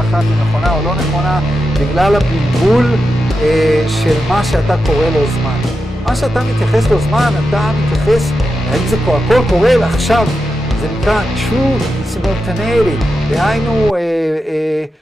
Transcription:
Already playing: picked electric bass A1, distorted electric guitar A2
0.21 crash
0.66 picked electric bass D1, distorted electric guitar D2, kick
0.99 snare, crash
1.76 kick, crash
2.20 picked electric bass B0, distorted electric guitar B1, kick
2.53 snare, crash
3.30 picked electric bass A1, distorted electric guitar A2, kick, crash
4.08 picked electric bass B0, distorted electric guitar B1, snare, crash
4.53 picked electric bass A1, distorted electric guitar A2, kick
4.85 picked electric bass B0, distorted electric guitar B1, kick, crash
5.63 picked electric bass B0, distorted electric guitar B1, snare, crash
6.08 picked electric bass A1, distorted electric guitar A2, kick
6.41 crash
6.85 picked electric bass D1, distorted electric guitar D2, kick
7.18 snare, crash
7.95 kick, crash
8.40 picked electric bass B0, distorted electric guitar B1, kick
8.72 snare, crash
9.49 picked electric bass E1, distorted electric guitar E2, kick, crash
9.94 picked electric bass F1, distorted electric guitar F2, kick
10.26 picked electric bass D1, distorted electric guitar D2, snare, crash
10.71 picked electric bass A1, distorted electric guitar A2, kick
11.03 picked electric bass B0, distorted electric guitar B1, kick, crash
11.79 picked electric bass B0, distorted electric guitar B1, snare, crash
12.24 picked electric bass A1, distorted electric guitar A2, kick
12.56 crash
13.01 picked electric bass D1, distorted electric guitar D2, kick
13.33 snare, crash

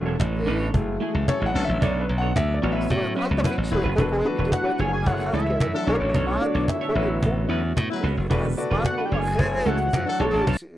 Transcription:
Already playing: slap bass E1, string machine D3 A3 B3 E4, grand piano A4
0.06 clean electric guitar D4 A4 C#5, cajon slap
0.19 slap bass A1, muted clean electric guitar stroke, cajon bass, cajon slap
0.33 muted clean electric guitar stroke, cajon slap
0.46 slap bass A1, clean electric guitar D4 A4 B4, cajon slap
0.60 clean electric guitar D4 A4 C#5, cajon slap
0.73 slap bass F#1, string machine E3 F#3 F#4 G#4, grand piano G#3 A3 E4, muted clean electric guitar stroke, cajon bass
0.87 muted clean electric guitar stroke, cajon slap
1.00 clean electric guitar A3 E4 G#4, cajon slap
1.14 slap bass C#2, muted clean electric guitar stroke, cajon slap
1.27 horn section E3 C#4 A4, grand piano C#5, muted clean electric guitar stroke, cajon bass, cajon slap
1.41 slap bass A1, clean electric guitar A3 E4 G#4
1.46 grand piano F#5
1.54 slap bass B1, grand piano D3 A3 C#4, string machine D3 B3 C#4, horn section F#3 D4 A4, muted clean electric guitar stroke
1.64 grand piano E5, muted clean electric guitar stroke
1.69 slap bass A1
1.81 slap bass B1, clean electric guitar D4 A4 C#5, grand piano D5, cajon bass
1.95 cajon slap
2.00 grand piano B4
2.08 slap bass B1, muted clean electric guitar stroke, cajon slap
2.18 clean electric guitar C#5, grand piano F#5
2.23 clean electric guitar D4 A4
2.35 slap bass D2, grand piano E5, muted clean electric guitar stroke, cajon bass, cajon slap
2.49 muted clean electric guitar stroke
2.54 grand piano D5
2.62 slap bass A1, grand piano F#3 B3 C#4, clean electric guitar C#4 F#4 C#5, string machine F#4, cajon slap
2.72 clean electric guitar B4, grand piano E5
2.77 clean electric guitar C#4 F#4, cajon slap
2.89 slap bass A2, muted clean electric guitar stroke, cajon bass
3.03 muted clean electric guitar stroke
3.16 clean electric guitar C#4 F#4 B4, cajon slap
3.30 slap bass C#2, clean electric guitar C#4 F#4 B4, cajon slap
3.44 horn section F#3 E4 B4, clean electric guitar C#4 F#4 B4, cajon bass, cajon slap
3.57 slap bass A1, muted clean electric guitar stroke
3.71 slap bass E1, horn section F#3 E4 B4, muted clean electric guitar stroke
3.84 slap bass F#1, clean electric guitar C#4 F#4 B4
3.98 slap bass E1, string machine D3 A3 B3 E4, clean electric guitar D4 A4 B4, grand piano D4 F#4 A4 B4, cajon bass
4.12 cajon slap
4.25 grand piano D4 F#4 A4 B4, cajon slap
4.38 slap bass E1, clean electric guitar D4 A4 B4, cajon slap
4.52 analog synth lead F#5, muted clean electric guitar stroke, cajon bass, cajon slap
4.65 clean electric guitar D4 A4 B4, cajon slap
4.79 slap bass F#1, clean electric guitar D4 A4 C#5, analog synth lead G#5, cajon slap
4.92 muted clean electric guitar stroke, cajon slap
5.06 slap bass F#1, string machine E3 F#3 A3 F#4, grand piano E4 G#4 A4 C#5, analog synth lead F#5, muted clean electric guitar stroke, cajon bass
5.19 muted clean electric guitar stroke
5.33 slap bass C#2, horn section E3 C#4 A4, clean electric guitar A3 E4 A4, analog synth lead E5, cajon slap
5.46 muted clean electric guitar stroke
5.60 slap bass F#2, muted clean electric guitar stroke, cajon bass, cajon slap
5.73 horn section F#3 D4 A4, muted clean electric guitar stroke
5.87 slap bass B1, string machine D3 B3 D4, clean electric guitar D4 A4 C#5, grand piano D4 F#4 A4 C#5, analog synth lead C#5
6.00 slap bass A1, clean electric guitar D4 A4 D5
6.14 slap bass B1, clean electric guitar D4 A4 C#5, cajon bass
6.41 grand piano D4 F#4 A4 C#5, analog synth lead D5, muted clean electric guitar stroke, cajon slap
6.54 slap bass B1, clean electric guitar D4 A4 C#5
6.68 analog synth lead E5, cajon bass, cajon slap
6.81 clean electric guitar D4 A4 C#5
6.95 slap bass A1, string machine A3 F#4, clean electric guitar C#4 F#4 B4, grand piano E4 F#4 B4 C#5, cajon slap
7.09 muted clean electric guitar stroke, cajon slap
7.22 slap bass A1, muted clean electric guitar stroke, cajon bass
7.36 muted clean electric guitar stroke
7.49 slap bass E2, horn section F#3 E4 B4, clean electric guitar C#4 F#4 B4, cajon slap
7.62 muted clean electric guitar stroke, cajon slap
7.76 slap bass A2, muted clean electric guitar stroke, cajon bass, cajon slap
7.89 horn section F#3 E4 B4, muted clean electric guitar stroke, cajon slap
8.03 slap bass C#2, clean electric guitar C#4 F#4 B4
8.17 slap bass F#1, muted clean electric guitar stroke, cajon slap
8.30 slap bass E1, string machine D3 E4, clean electric guitar D4 A4 B4, grand piano F#4 A4 B4 D5, cajon bass
8.57 grand piano F#4 A4 B4 D5, muted clean electric guitar stroke, cajon slap
8.71 slap bass E1, clean electric guitar D4 A4 B4, cajon slap
8.85 analog synth lead F#5, muted clean electric guitar stroke, cajon bass, cajon slap
8.98 clean electric guitar D4 A4 B4
9.05 analog synth lead G5
9.11 slap bass F#1, clean electric guitar D4 A4 C#5, analog synth lead G#5, cajon slap
9.25 muted clean electric guitar stroke, cajon slap
9.39 slap bass F#1, string machine E3 F#3 A3 F#4, grand piano E4 G#4 A4 C#5, muted clean electric guitar stroke, cajon bass
9.52 muted clean electric guitar stroke
9.65 slap bass C#2, horn section E3 C#4 A4, clean electric guitar A3 E4 A4, analog synth lead F#5
9.79 muted clean electric guitar stroke, cajon slap
9.93 slap bass F#2, muted clean electric guitar stroke, cajon bass, cajon slap
10.06 horn section F#3 D4 A4, muted clean electric guitar stroke
10.20 slap bass B1, string machine D3 B3 D4, grand piano D4 F#4 A4 C#5, clean electric guitar D4 A4 C#5, analog synth lead A5
10.33 slap bass A1, clean electric guitar D4 A4 D5
10.47 slap bass B1, clean electric guitar D4 A4 C#5, cajon bass

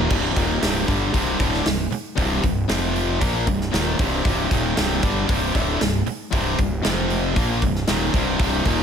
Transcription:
Already playing: distorted electric guitar D#2 A#2 D#3
0.10 fingered electric bass C1, distorted electric guitar C2 G2 C3, kick, crash
0.36 fingered electric bass D#1, distorted electric guitar D#2 A#2 D#3, kick, open hi-hat
0.62 fingered electric bass C1, distorted electric guitar C2 G2 C3, snare, open hi-hat
0.87 fingered electric bass G1, distorted electric guitar G2 D3 G3, kick, open hi-hat
1.13 fingered electric bass C1, distorted electric guitar C2 G2 C3, kick, open hi-hat
1.38 fingered electric bass D1, distorted electric guitar D2 A2 D3, kick, open hi-hat
1.54 snare
1.64 fingered electric bass C1, distorted electric guitar C2 G2, snare, open hi-hat
1.91 muted distorted electric guitar stroke, muted fingered electric bass stroke, open hi-hat
2.16 fingered electric bass C1, distorted electric guitar C2 G2 C3, kick, open hi-hat
2.43 fingered electric bass C1, distorted electric guitar C2 G2, kick, open hi-hat
2.68 fingered electric bass F1, distorted electric guitar F2 C3 F3, snare, open hi-hat
2.96 open hi-hat
3.20 fingered electric bass A#1, distorted electric guitar A#2 F3 A#3, kick, open hi-hat
3.46 fingered electric bass C1, distorted electric guitar C2 G2, kick, open hi-hat
3.61 snare
3.72 fingered electric bass D#1, distorted electric guitar D#2 A#2 D#3, snare, open hi-hat
3.99 fingered electric bass C1, distorted electric guitar C2 G2 C3, kick, open hi-hat
4.24 fingered electric bass C1, distorted electric guitar C2 G2 C3, kick, open hi-hat
4.50 fingered electric bass D#1, distorted electric guitar D#2 A#2 D#3, kick, open hi-hat
4.76 fingered electric bass C1, distorted electric guitar C2 G2 C3, snare, open hi-hat
5.02 fingered electric bass G1, distorted electric guitar G2 D3 G3, kick, open hi-hat
5.28 fingered electric bass C1, distorted electric guitar C2 G2 C3, kick, open hi-hat
5.54 fingered electric bass D1, distorted electric guitar D2 A2 D3, kick, open hi-hat
5.80 fingered electric bass C1, distorted electric guitar C2 G2, snare, open hi-hat
6.06 muted fingered electric bass stroke, muted distorted electric guitar stroke, open hi-hat
6.31 fingered electric bass C1, distorted electric guitar C2 G2 C3, kick, open hi-hat
6.58 fingered electric bass C1, distorted electric guitar C2 G2, kick, open hi-hat
6.82 fingered electric bass F1, distorted electric guitar F2 C3 F3, snare, open hi-hat
7.10 open hi-hat
7.35 fingered electric bass A#1, distorted electric guitar A#2 F3 A#3, kick, open hi-hat
7.62 fingered electric bass C1, distorted electric guitar C2 G2, kick, open hi-hat
7.75 snare
7.87 fingered electric bass D#1, distorted electric guitar D#2 A#2 D#3, snare, open hi-hat
8.13 fingered electric bass C1, distorted electric guitar C2 G2 C3, kick, open hi-hat
8.39 fingered electric bass C1, distorted electric guitar C2 G2 C3, kick, open hi-hat
8.65 fingered electric bass D#1, distorted electric guitar D#2 A#2 D#3, kick, open hi-hat

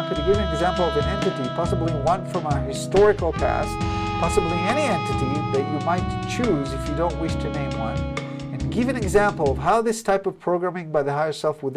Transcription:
Already playing: tine electric piano D3 F3 C4 E4, tenor saxophone E4
0.13 upright bass C2, closed hi-hat, high conga
0.32 upright bass C#2, kick, closed hi-hat, muted conga
0.55 muted conga
0.59 closed hi-hat
0.76 snare, closed hi-hat, high conga
1.00 tine electric piano C#3 E3 B3 D#5, kick, closed hi-hat
1.19 snare, closed hi-hat, muted conga, high conga
1.44 closed hi-hat, muted conga, high conga
1.62 upright bass B1, tine electric piano C#3 E3 B3, kick, closed hi-hat, low conga
1.66 tine electric piano D#5
1.88 closed hi-hat
2.07 closed hi-hat, muted conga, low conga
2.30 closed hi-hat, muted conga
2.35 snare
2.50 tine electric piano C#3 E3 B3 D#5, kick, closed hi-hat
2.75 closed hi-hat, high conga
2.94 upright bass A1, snare, closed hi-hat, muted conga
3.18 kick, closed hi-hat, muted conga
3.33 tine electric piano C3, tenor saxophone G4, kick
3.37 upright bass F1, tine electric piano E3 A3 E4, tenor saxophone G#4, closed hi-hat, low conga
3.61 closed hi-hat, high conga
3.79 upright bass F#1, tine electric piano A2 F#3 G#3 E4, kick, closed hi-hat, crash
4.07 closed hi-hat
4.23 kick, cross-stick, closed hi-hat
4.48 tine electric piano A2 F#3 G#3 F#4, closed hi-hat
4.69 cross-stick, closed hi-hat
4.92 muted upright bass stroke, closed hi-hat
5.10 upright bass E1, tine electric piano A2 F#3 G#3 E4, kick, closed hi-hat
5.35 closed hi-hat
5.54 tenor saxophone F#4, closed hi-hat
5.81 closed hi-hat
5.97 upright bass E1, tine electric piano A2 F#3 G#3 D#4, kick, closed hi-hat
6.23 closed hi-hat
6.41 upright bass D2, tine electric piano D3 F3 C4 E4, tenor saxophone E4, cross-stick, closed hi-hat
6.66 upright bass B1, closed hi-hat
6.86 upright bass C2, closed hi-hat
7.10 tenor saxophone C#4, closed hi-hat
7.28 upright bass C#2, tine electric piano C#3 E3 B3 D#4, kick, closed hi-hat
7.54 closed hi-hat
7.71 cross-stick, closed hi-hat
7.96 tine electric piano C#3 E3 B3 C#4, kick, closed hi-hat
8.17 cross-stick, closed hi-hat
8.40 muted upright bass stroke, closed hi-hat
8.58 upright bass D#2, tine electric piano C#3 G#3 B3 D#4, closed hi-hat
8.68 tine electric piano E4
8.82 closed hi-hat
9.02 kick, closed hi-hat
9.29 closed hi-hat
9.46 kick, closed hi-hat

